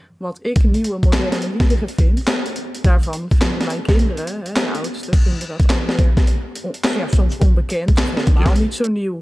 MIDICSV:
0, 0, Header, 1, 2, 480
1, 0, Start_track
1, 0, Tempo, 571429
1, 470, Time_signature, 4, 2, 24, 8
1, 7452, End_track
2, 0, Start_track
2, 0, Title_t, "Drums"
2, 468, Note_on_c, 9, 42, 67
2, 470, Note_on_c, 9, 36, 106
2, 552, Note_off_c, 9, 42, 0
2, 554, Note_off_c, 9, 36, 0
2, 623, Note_on_c, 9, 42, 52
2, 707, Note_off_c, 9, 42, 0
2, 709, Note_on_c, 9, 42, 74
2, 793, Note_off_c, 9, 42, 0
2, 865, Note_on_c, 9, 36, 84
2, 866, Note_on_c, 9, 42, 46
2, 947, Note_on_c, 9, 39, 72
2, 949, Note_off_c, 9, 36, 0
2, 950, Note_off_c, 9, 42, 0
2, 950, Note_on_c, 9, 38, 91
2, 952, Note_on_c, 9, 42, 64
2, 1031, Note_off_c, 9, 39, 0
2, 1034, Note_off_c, 9, 38, 0
2, 1036, Note_off_c, 9, 42, 0
2, 1110, Note_on_c, 9, 38, 63
2, 1110, Note_on_c, 9, 42, 60
2, 1191, Note_off_c, 9, 42, 0
2, 1191, Note_on_c, 9, 42, 56
2, 1194, Note_off_c, 9, 38, 0
2, 1275, Note_off_c, 9, 42, 0
2, 1344, Note_on_c, 9, 36, 90
2, 1345, Note_on_c, 9, 38, 59
2, 1346, Note_on_c, 9, 42, 42
2, 1428, Note_off_c, 9, 36, 0
2, 1429, Note_off_c, 9, 38, 0
2, 1430, Note_off_c, 9, 42, 0
2, 1430, Note_on_c, 9, 42, 75
2, 1514, Note_off_c, 9, 42, 0
2, 1583, Note_on_c, 9, 42, 47
2, 1667, Note_off_c, 9, 42, 0
2, 1667, Note_on_c, 9, 42, 73
2, 1668, Note_on_c, 9, 36, 86
2, 1751, Note_off_c, 9, 42, 0
2, 1752, Note_off_c, 9, 36, 0
2, 1823, Note_on_c, 9, 42, 50
2, 1907, Note_off_c, 9, 42, 0
2, 1908, Note_on_c, 9, 39, 89
2, 1909, Note_on_c, 9, 42, 78
2, 1911, Note_on_c, 9, 38, 110
2, 1992, Note_off_c, 9, 39, 0
2, 1993, Note_off_c, 9, 42, 0
2, 1995, Note_off_c, 9, 38, 0
2, 2064, Note_on_c, 9, 42, 51
2, 2148, Note_off_c, 9, 42, 0
2, 2149, Note_on_c, 9, 42, 68
2, 2233, Note_off_c, 9, 42, 0
2, 2306, Note_on_c, 9, 42, 55
2, 2389, Note_off_c, 9, 42, 0
2, 2389, Note_on_c, 9, 42, 67
2, 2390, Note_on_c, 9, 36, 111
2, 2473, Note_off_c, 9, 42, 0
2, 2474, Note_off_c, 9, 36, 0
2, 2546, Note_on_c, 9, 42, 54
2, 2629, Note_off_c, 9, 42, 0
2, 2629, Note_on_c, 9, 42, 71
2, 2713, Note_off_c, 9, 42, 0
2, 2783, Note_on_c, 9, 36, 81
2, 2785, Note_on_c, 9, 42, 48
2, 2866, Note_on_c, 9, 39, 72
2, 2867, Note_off_c, 9, 36, 0
2, 2869, Note_off_c, 9, 42, 0
2, 2870, Note_on_c, 9, 38, 95
2, 2871, Note_on_c, 9, 42, 63
2, 2950, Note_off_c, 9, 39, 0
2, 2954, Note_off_c, 9, 38, 0
2, 2955, Note_off_c, 9, 42, 0
2, 3029, Note_on_c, 9, 38, 65
2, 3030, Note_on_c, 9, 42, 55
2, 3109, Note_off_c, 9, 42, 0
2, 3109, Note_on_c, 9, 42, 61
2, 3113, Note_off_c, 9, 38, 0
2, 3193, Note_off_c, 9, 42, 0
2, 3264, Note_on_c, 9, 36, 93
2, 3267, Note_on_c, 9, 38, 66
2, 3268, Note_on_c, 9, 42, 43
2, 3348, Note_off_c, 9, 36, 0
2, 3351, Note_off_c, 9, 38, 0
2, 3352, Note_off_c, 9, 42, 0
2, 3353, Note_on_c, 9, 42, 72
2, 3437, Note_off_c, 9, 42, 0
2, 3505, Note_on_c, 9, 42, 52
2, 3589, Note_off_c, 9, 42, 0
2, 3589, Note_on_c, 9, 42, 70
2, 3673, Note_off_c, 9, 42, 0
2, 3745, Note_on_c, 9, 42, 48
2, 3829, Note_off_c, 9, 42, 0
2, 3831, Note_on_c, 9, 39, 82
2, 3832, Note_on_c, 9, 42, 81
2, 3834, Note_on_c, 9, 38, 105
2, 3915, Note_off_c, 9, 39, 0
2, 3916, Note_off_c, 9, 42, 0
2, 3918, Note_off_c, 9, 38, 0
2, 3988, Note_on_c, 9, 42, 51
2, 4068, Note_off_c, 9, 42, 0
2, 4068, Note_on_c, 9, 42, 75
2, 4152, Note_off_c, 9, 42, 0
2, 4226, Note_on_c, 9, 42, 52
2, 4309, Note_on_c, 9, 36, 111
2, 4310, Note_off_c, 9, 42, 0
2, 4310, Note_on_c, 9, 42, 75
2, 4311, Note_on_c, 9, 49, 88
2, 4393, Note_off_c, 9, 36, 0
2, 4394, Note_off_c, 9, 42, 0
2, 4395, Note_off_c, 9, 49, 0
2, 4545, Note_on_c, 9, 42, 79
2, 4629, Note_off_c, 9, 42, 0
2, 4700, Note_on_c, 9, 42, 50
2, 4701, Note_on_c, 9, 36, 85
2, 4784, Note_off_c, 9, 42, 0
2, 4784, Note_on_c, 9, 39, 77
2, 4785, Note_off_c, 9, 36, 0
2, 4787, Note_on_c, 9, 38, 90
2, 4788, Note_on_c, 9, 42, 68
2, 4868, Note_off_c, 9, 39, 0
2, 4871, Note_off_c, 9, 38, 0
2, 4872, Note_off_c, 9, 42, 0
2, 4946, Note_on_c, 9, 38, 71
2, 5029, Note_on_c, 9, 36, 89
2, 5030, Note_off_c, 9, 38, 0
2, 5030, Note_on_c, 9, 42, 63
2, 5113, Note_off_c, 9, 36, 0
2, 5114, Note_off_c, 9, 42, 0
2, 5183, Note_on_c, 9, 36, 91
2, 5185, Note_on_c, 9, 38, 65
2, 5187, Note_on_c, 9, 42, 47
2, 5267, Note_off_c, 9, 36, 0
2, 5269, Note_off_c, 9, 38, 0
2, 5269, Note_off_c, 9, 42, 0
2, 5269, Note_on_c, 9, 42, 82
2, 5353, Note_off_c, 9, 42, 0
2, 5506, Note_on_c, 9, 42, 70
2, 5590, Note_off_c, 9, 42, 0
2, 5662, Note_on_c, 9, 42, 52
2, 5746, Note_off_c, 9, 42, 0
2, 5746, Note_on_c, 9, 39, 85
2, 5746, Note_on_c, 9, 42, 82
2, 5749, Note_on_c, 9, 38, 119
2, 5830, Note_off_c, 9, 39, 0
2, 5830, Note_off_c, 9, 42, 0
2, 5833, Note_off_c, 9, 38, 0
2, 5986, Note_on_c, 9, 42, 75
2, 5989, Note_on_c, 9, 36, 83
2, 6070, Note_off_c, 9, 42, 0
2, 6073, Note_off_c, 9, 36, 0
2, 6147, Note_on_c, 9, 42, 52
2, 6228, Note_off_c, 9, 42, 0
2, 6228, Note_on_c, 9, 42, 68
2, 6229, Note_on_c, 9, 36, 108
2, 6312, Note_off_c, 9, 42, 0
2, 6313, Note_off_c, 9, 36, 0
2, 6467, Note_on_c, 9, 42, 72
2, 6551, Note_off_c, 9, 42, 0
2, 6621, Note_on_c, 9, 42, 47
2, 6622, Note_on_c, 9, 36, 82
2, 6701, Note_on_c, 9, 39, 81
2, 6704, Note_on_c, 9, 38, 96
2, 6705, Note_off_c, 9, 42, 0
2, 6705, Note_on_c, 9, 42, 64
2, 6706, Note_off_c, 9, 36, 0
2, 6785, Note_off_c, 9, 39, 0
2, 6788, Note_off_c, 9, 38, 0
2, 6789, Note_off_c, 9, 42, 0
2, 6864, Note_on_c, 9, 38, 69
2, 6945, Note_on_c, 9, 42, 59
2, 6948, Note_off_c, 9, 38, 0
2, 6949, Note_on_c, 9, 36, 86
2, 7029, Note_off_c, 9, 42, 0
2, 7033, Note_off_c, 9, 36, 0
2, 7104, Note_on_c, 9, 36, 93
2, 7105, Note_on_c, 9, 38, 67
2, 7106, Note_on_c, 9, 42, 42
2, 7187, Note_off_c, 9, 42, 0
2, 7187, Note_on_c, 9, 42, 81
2, 7188, Note_off_c, 9, 36, 0
2, 7189, Note_off_c, 9, 38, 0
2, 7271, Note_off_c, 9, 42, 0
2, 7426, Note_on_c, 9, 42, 69
2, 7452, Note_off_c, 9, 42, 0
2, 7452, End_track
0, 0, End_of_file